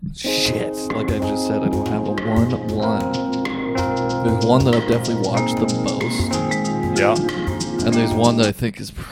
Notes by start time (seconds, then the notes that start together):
0.24 A#3 C4 D#4 F4 G#4 C5, shaker
0.45 djembe slap
0.59 shaker
0.78 shaker
0.90 cross-stick, shaker
1.08 djembe bass
1.20 C4 D#4, djembe tone, shaker
1.24 G#4
1.41 shaker
1.54 shaker
1.73 djembe tone
1.86 djembe slap, shaker
2.05 shaker
2.18 cross-stick, shaker
2.36 djembe bass
2.50 shaker
2.69 djembe tone, shaker
2.80 A#2 G#3 C4 D#4 F4 A#4, shaker
3.00 djembe slap
3.14 shaker
3.33 shaker
3.45 cross-stick, shaker
3.75 C4 F4 A#4, djembe tone, shaker
3.97 shaker
4.10 shaker
4.28 djembe tone
4.42 shaker
4.60 djembe bass, shaker
4.73 cross-stick, shaker
4.92 djembe slap
5.05 shaker
5.24 shaker
5.34 A#3 C4 D#4 F4 G#4 C5, shaker
5.57 djembe slap
5.69 shaker
5.88 shaker
6.01 A#3, cross-stick, shaker
6.19 djembe bass
6.31 D#3 C4 G#4, djembe tone, shaker
6.51 G#3, shaker
6.65 D#4, shaker
6.83 djembe tone
6.96 F4, djembe slap, shaker
7.15 D4, shaker
7.28 F4, cross-stick, shaker
7.47 A#3, djembe bass
7.61 shaker
7.78 D4, djembe tone, shaker
7.90 G#3 A#3 D#4 G4 G5, shaker
8.11 djembe slap, djembe tone
8.24 shaker
8.43 shaker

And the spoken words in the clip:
Shit. Like I just said, I don't have a one one. There's one that I've definitely watched the most, Yeah. and there's one that I think is